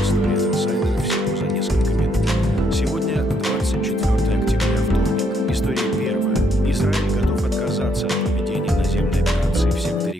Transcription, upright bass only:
0.00 0.16 G1 loud
0.24 0.34 D2 medium
1.70 2.05 A1 medium
2.14 2.49 A1 loud
2.58 2.67 E1 loud
4.03 4.38 A1 medium
4.47 4.82 A1 loud
4.90 5.00 E1 loud
6.36 6.71 G1 medium
6.80 7.15 G1 loud
7.23 7.33 D2 loud
8.69 9.04 E1 loud
9.13 9.48 E1 loud
9.56 9.66 B1 loud

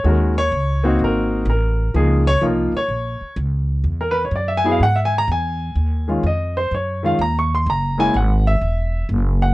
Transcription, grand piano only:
0.04 0.33 D#3 medium
0.04 0.33 G#3 medium
0.04 0.33 C#4 medium
0.04 0.33 F#4 medium
0.04 0.07 A4 soft
0.08 0.37 A#4 medium
0.38 0.97 C#5 loud
0.83 1.44 A#3 medium
0.83 1.44 C4 medium
0.83 1.45 D#4 medium
0.83 1.45 F#4 medium
1.04 1.46 A#4 medium
1.50 2.24 A#4 medium
1.94 2.23 F3 medium
1.94 2.23 A#3 medium
1.94 2.24 D#4 medium
1.94 2.24 G#4 medium
2.27 2.43 C#5 loud
2.41 2.71 F3 medium
2.41 2.71 A#3 medium
2.41 2.71 D#4 medium
2.41 2.71 F4 medium
2.46 2.75 A#4 medium
2.77 3.35 C#5 loud
4.01 4.16 A#4 medium
4.11 4.22 B4 loud
4.25 4.33 C#5 medium
4.36 4.50 D5 medium
4.48 4.64 E5 medium
4.57 4.69 G#5 loud
4.64 4.79 F#3 medium
4.64 4.80 B3 medium
4.64 4.80 E4 medium
4.64 4.80 G#4 medium
4.71 4.80 F5 medium
4.83 4.97 F#5 loud
4.96 5.12 E5 medium
5.05 5.17 G#5 loud
5.18 5.27 A#5 loud
5.32 6.05 G#5 medium
6.08 6.22 D#3 medium
6.08 6.23 G#3 medium
6.08 6.23 C#4 medium
6.08 6.23 F4 medium
6.27 6.56 D#5 medium
6.57 6.72 C5 medium
6.74 7.04 C#5 medium
7.03 7.18 D#3 medium
7.03 7.18 G#3 medium
7.03 7.18 C#4 medium
7.03 7.18 F4 medium
7.03 7.20 F5 medium
7.21 7.36 A#5 medium
7.39 7.52 C#6 medium
7.55 7.68 C6 medium
7.70 7.99 A#5 medium
7.98 8.13 G#3 medium
7.98 8.13 A#3 medium
7.98 8.13 C#4 medium
7.98 8.13 E4 medium
7.98 8.15 G#5 loud
8.17 8.46 F#5 medium
8.47 9.06 E5 medium
9.42 9.53 F#5 medium

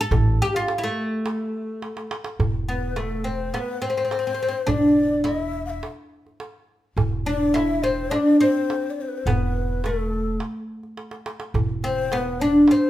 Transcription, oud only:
0.01 0.42 A4 loud
0.42 0.56 G4 loud
0.56 0.77 F4 medium
0.78 0.84 E4 medium
0.84 2.10 A3 medium
2.69 2.96 B3 medium
2.96 3.26 A3 medium
3.24 3.55 C4 medium
3.54 3.84 B3 medium
3.82 3.89 C4 medium
3.90 3.96 C4 medium
3.97 4.03 C4 medium
4.05 4.11 C4 medium
4.12 4.18 C4 medium
4.19 4.26 C4 soft
4.27 4.33 C4 medium
4.34 4.41 C4 soft
4.42 4.47 C4 medium
4.48 4.57 C4 medium
4.67 5.24 D4 medium
5.24 5.78 E4 medium
7.26 7.54 D4 medium
7.54 7.83 E4 medium
7.84 8.11 C4 medium
8.11 8.41 D4 medium
8.41 9.26 C4 medium
9.27 9.85 B3 medium
9.86 10.38 A3 medium
11.84 12.14 C4 medium
12.12 12.42 B3 medium
12.41 12.71 D4 medium
12.71 12.89 C4 medium

